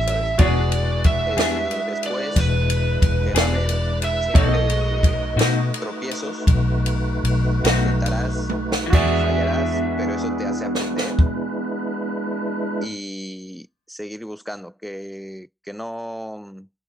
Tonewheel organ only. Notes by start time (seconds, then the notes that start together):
Already playing: G3 C#4 E4 A4
0.39 G#3 D4 E4 B4
4.33 E3 A#3 G4 A4
4.67 A3 D#4 F#4 B4
8.92 G#3 D4 E4 B4